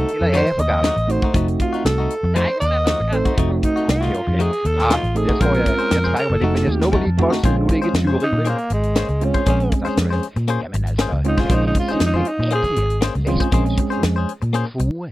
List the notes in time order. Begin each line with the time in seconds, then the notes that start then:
Already playing: D#4 A4
0.00 A3
0.08 closed hi-hat
0.21 F2, muted clean electric guitar stroke
0.33 F3 A3 D#4 F#4 C5, closed hi-hat
0.47 muted clean electric guitar stroke, closed hi-hat
0.58 D#2 D#5, muted clean electric guitar stroke, closed hi-hat
0.83 F3 A3 D#4 F#4, snare, closed hi-hat
0.96 A1, muted clean electric guitar stroke, closed hi-hat
1.08 A3 C4 D#4 F#4 C5, muted clean electric guitar stroke, closed hi-hat
1.22 A3 D#4 F#4, kick
1.33 F1 F3 A3 C4 D#4 F#4, kick, closed hi-hat
1.48 muted clean electric guitar stroke, closed hi-hat
1.60 F4, muted clean electric guitar stroke, kick, closed hi-hat
1.73 A3 D#4 F#4, closed hi-hat
1.85 C2 A4, muted clean electric guitar stroke, snare, closed hi-hat
1.98 A3 D#4 F#4
2.10 closed hi-hat
2.23 F2, muted clean electric guitar stroke
2.35 F3 A3 D#4 F#4 C5, closed hi-hat
2.50 muted clean electric guitar stroke
2.60 D#2 D#5, muted clean electric guitar stroke, closed hi-hat
2.87 F3 A3 D#4 F#4, snare, closed hi-hat
3.00 A1, muted clean electric guitar stroke
3.12 A3 C4 D#4 A4 C5, muted clean electric guitar stroke, closed hi-hat
3.25 A3 D#4 F#4, kick, closed hi-hat
3.37 F1 F3 A3 C4 D#4 F#4, kick, closed hi-hat
3.63 D#4, muted clean electric guitar stroke, kick, closed hi-hat
3.76 A3 D#4 F#4, closed hi-hat
3.88 C2 F4, snare, closed hi-hat
4.01 A3 D#4 F#4, snare, closed hi-hat
4.14 closed hi-hat
4.27 F2, muted clean electric guitar stroke
4.39 F3 A3 D#4 F#4 G#4, closed hi-hat
4.53 muted clean electric guitar stroke, closed hi-hat
4.65 D#2 A4, muted clean electric guitar stroke, closed hi-hat
4.79 snare
4.90 F3 A3 D#4 F4 F#4, snare, closed hi-hat
5.03 A1, muted clean electric guitar stroke, closed hi-hat
5.15 A3 C4 D#4 G#4 A4, muted clean electric guitar stroke, closed hi-hat
5.28 A3 D#4 F#4, kick
5.40 A#1 G#3 A#3 C4 C#4 F4 G#4 A#4 C5, kick, closed hi-hat
5.54 closed hi-hat
5.66 muted clean electric guitar stroke, kick, closed hi-hat
5.79 C#4 G#4 C5, closed hi-hat
5.91 F2, muted clean electric guitar stroke, snare, closed hi-hat
6.04 C#4 G#4 C5
6.16 A4, closed hi-hat
6.30 F#1, muted clean electric guitar stroke
6.41 F1 F3 A3 C4 D#4 F#4, high tom
6.56 snare
6.67 D#2, muted clean electric guitar stroke
6.82 snare
6.92 F3 A3 D#4 F#4 A5, kick
7.06 F2, muted clean electric guitar stroke
7.18 A3 C4 D#4 F#4, muted clean electric guitar stroke, floor tom
7.30 A3 D#4 F#4, snare
7.43 A#1 G#3 A#3 C4 C#4 F4 G#4 C5, kick, closed hi-hat
7.57 muted clean electric guitar stroke
7.69 muted clean electric guitar stroke, kick, closed hi-hat
7.82 C#4 G#4 C5, closed hi-hat
7.94 F2, muted clean electric guitar stroke, snare, closed hi-hat
8.07 C#4 G#4 C5
8.20 D#4, closed hi-hat
8.32 A#2, muted clean electric guitar stroke
8.45 A#3 C#4 G#4 C5, closed hi-hat
8.49 A#3
8.58 muted clean electric guitar stroke, closed hi-hat
8.70 G#1 G#3, muted clean electric guitar stroke, closed hi-hat
8.83 closed hi-hat
8.95 A#3 C#4 G#4 C5, snare, closed hi-hat
9.09 C#2, muted clean electric guitar stroke, closed hi-hat
9.21 G#3 C4 C#4 F4, muted clean electric guitar stroke, closed hi-hat
9.25 C#4
9.34 C#4 G#4 C5, kick, closed hi-hat
9.46 A#1 G#3 A#3 C4 C#4 G#4 C5, kick, closed hi-hat
9.60 closed hi-hat
9.72 muted clean electric guitar stroke, kick, closed hi-hat
9.85 C#4 G#4 C5, closed hi-hat
9.97 F2, muted clean electric guitar stroke, snare, closed hi-hat
10.10 C#4 G#4 C5, snare
10.23 closed hi-hat
10.36 A#2, muted clean electric guitar stroke, closed hi-hat
10.48 A#3 C#4 G#4 C5, closed hi-hat
10.62 muted clean electric guitar stroke
10.74 G#1, muted clean electric guitar stroke, closed hi-hat
10.87 closed hi-hat
10.98 A#3 C#4 G#4 C5, snare, closed hi-hat
11.12 C#2, muted clean electric guitar stroke
11.24 G#3 C4 C#4 D#4 F4, muted clean electric guitar stroke, closed hi-hat
11.37 C#4 F4 G#4 C5, kick, snare
11.49 A#1 G#3 A#3 C4 C#4 F4 G#4 C5, kick, closed hi-hat
11.55 D#4
11.67 D#4
11.75 muted clean electric guitar stroke, kick, closed hi-hat
11.79 F4
11.88 C#4 G#4 C5, closed hi-hat
11.92 D#4
12.00 F2, muted clean electric guitar stroke, snare, closed hi-hat
12.06 D#4
12.14 C#4 F4 G#4 C5
12.25 D#4, closed hi-hat
12.39 A#2, muted clean electric guitar stroke
12.50 A#3 C#4 G#4 C5, closed hi-hat
12.55 G#4
12.64 muted clean electric guitar stroke, closed hi-hat
12.76 G#1, muted clean electric guitar stroke, closed hi-hat
12.90 closed hi-hat
13.01 A#3 C#4 G#4 C5, snare, closed hi-hat
13.15 C#2, muted clean electric guitar stroke, closed hi-hat
13.26 G#3 C4 C#4 F4, muted clean electric guitar stroke, closed hi-hat
13.40 C#4 G#4 C5, kick, closed hi-hat
13.52 A#1 G#3 A#3 C4 C#4 G#4 C5, kick, closed hi-hat
13.65 muted clean electric guitar stroke, closed hi-hat
13.78 muted clean electric guitar stroke, kick, closed hi-hat
13.90 C#4 G#4 C5, closed hi-hat
14.03 F2, muted clean electric guitar stroke, snare, closed hi-hat
14.16 C#4 G#4 C5
14.29 closed hi-hat
14.42 A#2, muted clean electric guitar stroke, closed hi-hat
14.53 A#3 C#4 G#4 C5, closed hi-hat
14.67 muted clean electric guitar stroke
14.79 C2, muted clean electric guitar stroke, closed hi-hat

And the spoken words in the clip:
Eller er jeg for gammel? Der er ikke nogen aldersbegrænsning på. Ah, okay, okay. Ah, jeg tror, jeg, jeg trækker mig lidt, men jeg snupper lige et bold, så nu er det ikke et tyveri, vel? Tak skal du have. Jamen altså, der er simpelthen alt her. Lastbilchauffør, FOA,